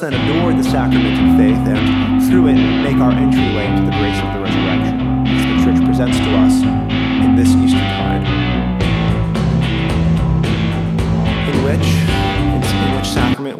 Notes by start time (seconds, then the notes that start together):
0.12 A1 A3 C4 E4
0.38 A3 C4
0.65 C2 A3 C4
0.91 A3 C4 E4
1.20 E2 A3 C4
1.47 C2 A3 C4
1.75 G1 A3 C4 E4
2.03 A3 C4
2.28 A1 A3 C4
2.56 A3 C4 E4
2.83 C2 A3 C4
3.10 A3 C4
3.35 G1 G3 D4 G4
3.64 C2 G3 D4
3.91 G1 G3 D4 G4
4.19 G3 D4
4.45 A1 A3 C4 E4
4.72 A3 C4
5.00 C2 A3 C4
5.26 A3 C4 E4
5.55 E2 A3 C4
5.81 C2 A3 C4
6.06 G1 A3 C4 E4
6.34 A3 C4
6.63 A1 A3 C4
6.90 A3 C4 E4
7.17 F#1 A3 C4
7.45 A3 C4
7.72 G1 G3 D4 G4
7.99 C2 G3 D4
8.25 B1 B2 F#3 B3
8.54 B2 F#3
8.80 A1 A2 E3 A3, kick, snare, open hi-hat, shaker
9.08 A2 E3, kick, shaker
9.23 shaker
9.35 C2 A2 E3, snare, open hi-hat, shaker
9.50 shaker
9.61 A2 E3 A3, shaker
9.77 shaker
9.89 E2 A2 E3, kick, snare, open hi-hat, shaker
10.04 shaker
10.16 C2 A2 E3, kick, shaker
10.43 G1 A2 E3 A3, snare, open hi-hat, shaker
10.71 A2 E3, shaker
10.86 shaker
10.99 A1 A2 E3, kick, snare, open hi-hat, shaker
11.26 A2 E3 A3, kick, shaker
11.41 shaker
11.53 F#1 A2 E3, snare, open hi-hat, shaker
11.68 shaker
11.80 A2 E3, shaker
11.97 shaker
12.07 G1 G3 D4 G4, kick, snare, open hi-hat, shaker
12.24 shaker
12.35 C2 G3 D4, kick, shaker
12.52 shaker
12.62 G1 G3 D4 G4, snare, open hi-hat
12.66 shaker
12.90 G3 D4, shaker
13.06 shaker
13.16 A1 A3 C4 E4, kick, snare, open hi-hat, shaker